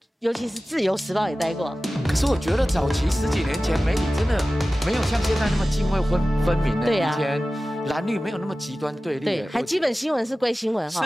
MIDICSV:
0, 0, Header, 1, 4, 480
1, 0, Start_track
1, 0, Tempo, 425532
1, 397, Time_signature, 4, 2, 24, 8
1, 11799, End_track
2, 0, Start_track
2, 0, Title_t, "Analog synth pad"
2, 0, Program_c, 0, 89
2, 396, Note_on_c, 0, 38, 76
2, 397, Note_on_c, 0, 50, 70
2, 397, Note_on_c, 0, 57, 83
2, 2297, Note_off_c, 0, 38, 0
2, 2297, Note_off_c, 0, 50, 0
2, 2297, Note_off_c, 0, 57, 0
2, 2316, Note_on_c, 0, 57, 73
2, 2317, Note_on_c, 0, 50, 78
2, 2317, Note_on_c, 0, 69, 86
2, 6118, Note_off_c, 0, 50, 0
2, 6118, Note_off_c, 0, 57, 0
2, 6118, Note_off_c, 0, 69, 0
2, 6155, Note_on_c, 0, 50, 83
2, 6156, Note_on_c, 0, 69, 93
2, 6157, Note_on_c, 0, 57, 76
2, 10853, Note_off_c, 0, 50, 0
2, 10854, Note_off_c, 0, 57, 0
2, 10854, Note_off_c, 0, 69, 0
2, 11799, End_track
3, 0, Start_track
3, 0, Title_t, "Wobble bass"
3, 0, Program_c, 1, 39
3, 2316, Note_on_c, 1, 38, 93
3, 2667, Note_off_c, 1, 38, 0
3, 2927, Note_on_c, 1, 29, 95
3, 3146, Note_off_c, 1, 29, 0
3, 3167, Note_on_c, 1, 38, 92
3, 3626, Note_off_c, 1, 38, 0
3, 3647, Note_on_c, 1, 38, 92
3, 3866, Note_off_c, 1, 38, 0
3, 3887, Note_on_c, 1, 33, 97
3, 4346, Note_off_c, 1, 33, 0
3, 4366, Note_on_c, 1, 38, 94
3, 5306, Note_off_c, 1, 38, 0
3, 5567, Note_on_c, 1, 38, 97
3, 5787, Note_off_c, 1, 38, 0
3, 5807, Note_on_c, 1, 38, 98
3, 6138, Note_off_c, 1, 38, 0
3, 6156, Note_on_c, 1, 26, 95
3, 7551, Note_off_c, 1, 26, 0
3, 11799, End_track
4, 0, Start_track
4, 0, Title_t, "Drums"
4, 396, Note_on_c, 9, 36, 106
4, 509, Note_off_c, 9, 36, 0
4, 636, Note_on_c, 9, 42, 74
4, 749, Note_off_c, 9, 42, 0
4, 1116, Note_on_c, 9, 42, 76
4, 1229, Note_off_c, 9, 42, 0
4, 1597, Note_on_c, 9, 42, 75
4, 1709, Note_off_c, 9, 42, 0
4, 2076, Note_on_c, 9, 38, 59
4, 2076, Note_on_c, 9, 42, 77
4, 2189, Note_off_c, 9, 38, 0
4, 2189, Note_off_c, 9, 42, 0
4, 2208, Note_on_c, 9, 47, 69
4, 2316, Note_on_c, 9, 36, 91
4, 2316, Note_on_c, 9, 38, 47
4, 2321, Note_off_c, 9, 47, 0
4, 2429, Note_off_c, 9, 36, 0
4, 2429, Note_off_c, 9, 38, 0
4, 2556, Note_on_c, 9, 42, 78
4, 2669, Note_off_c, 9, 42, 0
4, 2796, Note_on_c, 9, 36, 94
4, 2796, Note_on_c, 9, 38, 50
4, 2909, Note_off_c, 9, 36, 0
4, 2909, Note_off_c, 9, 38, 0
4, 3036, Note_on_c, 9, 42, 76
4, 3149, Note_off_c, 9, 42, 0
4, 3276, Note_on_c, 9, 36, 94
4, 3276, Note_on_c, 9, 37, 72
4, 3276, Note_on_c, 9, 38, 57
4, 3389, Note_off_c, 9, 36, 0
4, 3389, Note_off_c, 9, 37, 0
4, 3389, Note_off_c, 9, 38, 0
4, 3516, Note_on_c, 9, 42, 78
4, 3629, Note_off_c, 9, 42, 0
4, 3756, Note_on_c, 9, 36, 96
4, 3756, Note_on_c, 9, 38, 64
4, 3869, Note_off_c, 9, 36, 0
4, 3869, Note_off_c, 9, 38, 0
4, 3887, Note_on_c, 9, 37, 50
4, 3995, Note_on_c, 9, 42, 81
4, 4000, Note_off_c, 9, 37, 0
4, 4108, Note_off_c, 9, 42, 0
4, 4236, Note_on_c, 9, 36, 97
4, 4236, Note_on_c, 9, 38, 72
4, 4349, Note_off_c, 9, 36, 0
4, 4349, Note_off_c, 9, 38, 0
4, 4475, Note_on_c, 9, 38, 76
4, 4475, Note_on_c, 9, 42, 76
4, 4588, Note_off_c, 9, 38, 0
4, 4588, Note_off_c, 9, 42, 0
4, 4715, Note_on_c, 9, 38, 82
4, 4716, Note_on_c, 9, 36, 98
4, 4828, Note_off_c, 9, 38, 0
4, 4829, Note_off_c, 9, 36, 0
4, 4956, Note_on_c, 9, 38, 87
4, 4956, Note_on_c, 9, 42, 80
4, 5068, Note_off_c, 9, 38, 0
4, 5068, Note_off_c, 9, 42, 0
4, 5195, Note_on_c, 9, 38, 89
4, 5196, Note_on_c, 9, 36, 99
4, 5308, Note_off_c, 9, 38, 0
4, 5309, Note_off_c, 9, 36, 0
4, 5327, Note_on_c, 9, 38, 83
4, 5436, Note_off_c, 9, 38, 0
4, 5436, Note_on_c, 9, 38, 95
4, 5436, Note_on_c, 9, 42, 78
4, 5548, Note_off_c, 9, 38, 0
4, 5548, Note_off_c, 9, 42, 0
4, 5567, Note_on_c, 9, 38, 86
4, 5675, Note_off_c, 9, 38, 0
4, 5675, Note_on_c, 9, 38, 101
4, 5677, Note_on_c, 9, 36, 99
4, 5788, Note_off_c, 9, 38, 0
4, 5789, Note_off_c, 9, 36, 0
4, 5807, Note_on_c, 9, 38, 90
4, 5916, Note_off_c, 9, 38, 0
4, 5916, Note_on_c, 9, 38, 108
4, 5916, Note_on_c, 9, 42, 82
4, 6029, Note_off_c, 9, 38, 0
4, 6029, Note_off_c, 9, 42, 0
4, 6048, Note_on_c, 9, 38, 99
4, 6157, Note_off_c, 9, 38, 0
4, 6157, Note_on_c, 9, 38, 105
4, 6157, Note_on_c, 9, 49, 90
4, 6270, Note_off_c, 9, 38, 0
4, 6270, Note_off_c, 9, 49, 0
4, 11799, End_track
0, 0, End_of_file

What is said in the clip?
尤其是《自由时报》也待过。可是我觉得早期十几年前媒体真的。没有像现在那么泾渭分分明呢。以前蓝绿没有那么极端对立。对，还基本新闻是归新闻哈。